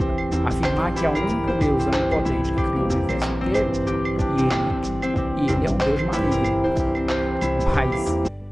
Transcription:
0.00 0.15 C2 loud
0.00 0.92 E3 medium
0.00 0.82 A#3 medium
0.00 0.31 C4 medium
0.00 0.93 C4 medium
0.00 1.83 D4 medium
0.00 1.06 G4 medium
0.00 0.94 G4 medium
0.00 0.37 C5 medium
0.00 kick loud
0.00 cabasa soft
0.18 claves medium
0.32 0.47 E2 medium
0.32 1.79 C4 medium
0.32 djembe slap medium
0.32 djembe tone soft
0.32 djembe bass medium
0.32 cabasa medium
0.51 1.57 A#1 medium
0.51 cabasa soft
0.64 1.47 C5 medium
0.64 clap loud
0.64 cabasa soft
0.64 claves medium
0.95 1.57 E3 medium
0.95 1.58 C4 medium
0.95 2.25 E4 medium
0.95 1.58 G4 medium
0.95 cabasa medium
1.15 3.27 A#4 medium
1.15 djembe slap soft
1.15 cabasa soft
1.15 claves medium
1.29 cabasa soft
1.47 1.93 C5 medium
1.47 djembe bass medium
1.58 2.21 C2 medium
1.58 2.53 E3 medium
1.58 2.54 C4 medium
1.58 kick loud
1.58 cabasa medium
1.58 claves medium
1.62 2.55 G4 medium
1.79 3.08 C4 medium
1.79 cabasa soft
1.93 3.54 C5 medium
1.93 clap loud
1.93 cabasa soft
2.12 claves medium
2.25 2.86 C2 medium
2.25 4.86 E4 medium
2.25 cabasa medium
2.45 cabasa soft
2.55 3.50 E3 medium
2.55 3.51 C4 medium
2.55 3.86 G4 medium
2.55 kick loud
2.55 cabasa soft
2.55 claves medium
2.59 3.52 G4 medium
2.76 5.98 A#3 medium
2.90 3.05 E2 medium
2.90 djembe slap medium
2.90 djembe bass medium
2.90 cabasa medium
3.09 4.53 A#1 medium
3.09 3.41 C4 medium
3.09 cabasa soft
3.09 claves medium
3.22 clap loud
3.22 cabasa soft
3.41 4.38 C4 medium
3.53 4.15 E3 medium
3.53 4.16 C4 medium
3.53 4.17 G4 medium
3.53 5.53 C5 medium
3.53 cabasa medium
3.53 claves medium
3.74 cabasa soft
3.87 6.22 G4 medium
3.87 djembe tone medium
3.87 cabasa soft
4.05 claves medium
4.18 5.12 E3 medium
4.18 5.13 C4 medium
4.18 6.99 D4 medium
4.18 5.14 G4 medium
4.18 kick loud
4.18 djembe tone medium
4.18 cabasa medium
4.38 4.70 C4 medium
4.38 djembe slap soft
4.38 cabasa soft
4.51 4.66 C2 medium
4.51 clap loud
4.51 cabasa soft
4.51 claves medium
4.70 5.02 C4 medium
4.70 kick medium
4.84 cabasa medium
5.02 5.16 C4 medium
5.02 cabasa soft
5.02 claves medium
5.14 5.31 C2 medium
5.14 6.09 E3 medium
5.14 6.10 C4 medium
5.14 5.48 C4 medium
5.14 kick loud
5.14 cabasa soft
5.18 6.11 G4 medium
5.48 5.63 E2 medium
5.48 6.96 C4 medium
5.48 djembe slap medium
5.48 djembe tone soft
5.48 djembe bass medium
5.48 cabasa medium
5.48 claves medium
5.67 6.73 A#1 medium
5.67 cabasa soft
5.80 6.63 C5 medium
5.80 clap loud
5.80 cabasa soft
5.99 claves medium
6.12 6.74 E3 medium
6.12 6.74 C4 medium
6.12 7.41 E4 loud
6.12 6.75 G4 loud
6.12 cabasa medium
6.32 8.29 A#4 medium
6.32 djembe slap soft
6.32 cabasa soft
6.44 cabasa soft
6.44 claves medium
6.64 7.09 C5 medium
6.64 djembe bass medium
6.75 7.37 C2 medium
6.75 7.70 E3 medium
6.75 7.71 C4 medium
6.75 kick loud
6.75 cabasa medium
6.80 7.72 G4 medium
6.95 8.24 C4 medium
6.95 cabasa soft
6.95 claves medium
7.09 8.29 C5 medium
7.09 clap loud
7.09 cabasa soft
7.41 8.02 C2 loud
7.41 8.29 E4 loud
7.41 cabasa medium
7.41 claves medium
7.60 cabasa soft
7.72 8.29 E3 medium
7.72 8.29 C4 medium
7.72 8.29 G4 medium
7.72 kick loud
7.72 cabasa soft
7.76 8.29 G4 medium
7.92 8.29 A#3 medium
7.92 djembe tone medium
7.92 claves medium
8.06 8.21 E2 medium
8.06 djembe slap medium
8.06 djembe bass medium
8.06 cabasa medium
8.25 8.29 A#1 medium
8.25 8.29 C4 medium
8.25 cabasa soft

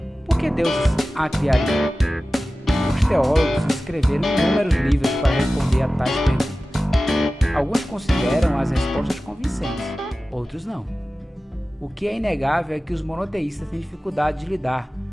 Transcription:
0.31 0.60 E1 loud
0.31 kick medium
0.31 closed hi-hat medium
0.65 0.84 D4 medium
0.65 0.84 F#4 medium
0.65 0.85 G#4 medium
0.65 0.85 D5 loud
0.65 closed hi-hat medium
0.85 0.97 G#1 medium
0.85 kick medium
0.85 snare soft
0.98 snare loud
0.98 closed hi-hat loud
1.20 muted slap bass stroke soft
1.33 1.50 G1 medium
1.33 snare soft
1.33 closed hi-hat loud
1.53 1.66 D4 medium
1.53 1.66 F#4 medium
1.53 1.67 G#4 medium
1.53 1.68 E5 medium
1.53 kick loud
1.66 1.84 D2 medium
1.66 1.86 D4 medium
1.66 1.86 F#4 medium
1.66 1.86 G#4 medium
1.66 1.87 D5 loud
1.66 closed hi-hat medium
2.00 2.18 E2 loud
2.00 kick medium
2.00 closed hi-hat medium
2.34 snare loud
2.34 closed hi-hat medium
2.67 2.86 B1 medium
2.67 2.87 D4 medium
2.67 2.87 F#4 medium
2.67 2.88 G#4 medium
2.67 2.88 D5 medium
2.67 kick loud
2.67 open hi-hat medium
2.89 3.00 F1 medium
2.89 snare soft
3.02 3.30 E1 loud
3.02 kick loud
3.02 closed hi-hat medium
3.23 snare soft
3.36 3.55 D4 medium
3.36 3.55 F#4 medium
3.36 3.55 G#4 medium
3.36 3.56 D5 medium
3.36 kick medium
3.36 closed hi-hat medium
3.57 3.68 G#1 medium
3.69 snare loud
3.69 closed hi-hat loud
3.90 muted slap bass stroke medium
4.03 4.21 G1 medium
4.03 kick loud
4.03 closed hi-hat medium
4.23 4.35 D4 medium
4.23 4.36 F#4 medium
4.23 4.36 G#4 medium
4.23 4.36 D5 medium
4.36 4.55 D2 medium
4.36 4.56 D4 medium
4.36 4.56 F#4 medium
4.36 4.57 G#4 loud
4.36 4.57 E5 loud
4.36 closed hi-hat medium
4.71 4.88 E2 loud
4.71 kick medium
4.71 closed hi-hat medium
4.92 kick medium
5.04 5.20 D4 medium
5.04 5.20 F#4 medium
5.04 5.20 G#4 medium
5.04 5.20 E5 medium
5.04 snare loud
5.04 closed hi-hat medium
5.25 5.43 D4 medium
5.25 5.43 F#4 medium
5.25 5.43 G#4 medium
5.25 5.42 D5 medium
5.25 kick loud
5.39 5.56 B1 medium
5.39 snare soft
5.39 open hi-hat medium
5.59 5.70 F1 medium
5.59 snare soft
5.72 6.01 E1 loud
5.72 kick medium
5.72 closed hi-hat medium
6.06 6.29 D4 medium
6.06 6.29 F#4 medium
6.06 6.29 G#4 medium
6.06 6.30 D5 loud
6.06 closed hi-hat medium
6.27 6.38 G#1 medium
6.27 kick loud
6.40 snare loud
6.40 closed hi-hat loud
6.61 muted slap bass stroke medium
6.74 6.91 G1 medium
6.74 snare soft
6.74 closed hi-hat medium
6.93 7.06 D4 medium
6.93 7.06 F#4 medium
6.93 7.07 G#4 medium
6.93 7.06 E5 medium
6.93 kick loud
7.07 7.25 D2 medium
7.07 7.26 D4 medium
7.07 7.26 F#4 medium
7.07 7.27 G#4 medium
7.07 7.27 D5 loud
7.07 closed hi-hat medium
7.41 7.58 E2 loud
7.41 kick medium
7.41 closed hi-hat medium
7.75 snare loud
7.75 closed hi-hat medium
8.09 8.30 B1 medium
8.09 8.31 D4 medium
8.09 8.32 F#4 medium
8.09 8.32 G#4 medium
8.09 8.32 D5 medium
8.09 kick loud
8.09 open hi-hat medium
8.29 8.41 A#1 medium
8.29 snare soft
8.42 8.71 A1 loud
8.42 kick loud
8.42 closed hi-hat medium
8.75 8.95 B3 medium
8.75 8.95 E4 medium
8.75 8.96 G4 medium
8.75 8.96 C#5 medium
8.75 kick medium
8.75 closed hi-hat medium
8.97 9.08 C#2 medium
9.10 snare loud
9.10 closed hi-hat loud
9.31 muted slap bass stroke soft
9.44 9.61 B1 medium
9.44 kick loud
9.44 closed hi-hat medium
9.64 9.77 B3 medium
9.64 9.77 E4 medium
9.64 9.77 G4 medium
9.64 9.73 G4 medium
9.64 9.77 C#5 medium
9.78 9.95 G2 loud
9.78 9.93 B3 medium
9.78 9.93 E4 medium
9.78 9.93 G4 medium
9.78 9.94 E5 medium
9.78 closed hi-hat medium
9.98 10.12 B3 medium
9.98 10.11 E4 medium
9.98 10.11 G4 medium
9.98 10.10 G4 loud
9.98 10.11 C#5 medium
10.11 10.29 A2 medium
10.11 kick medium
10.11 closed hi-hat medium
10.32 kick medium
10.45 10.60 B3 medium
10.45 10.60 E4 medium
10.45 10.61 G4 medium
10.45 10.61 E5 medium
10.64 10.83 B3 medium
10.64 10.83 E4 medium
10.64 10.83 G4 medium
10.64 10.82 C#5 medium
10.64 snare medium
10.80 10.96 E2 medium
10.80 snare medium
11.00 11.11 A#1 medium
11.00 snare medium

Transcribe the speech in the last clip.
por que Deus a criaria? Os teólogos escreveram inúmeros livros para responder a tais perguntas. Alguns consideram as respostas convincentes, outros não. O que é inegável é que os monoteístas têm dificuldade de lidar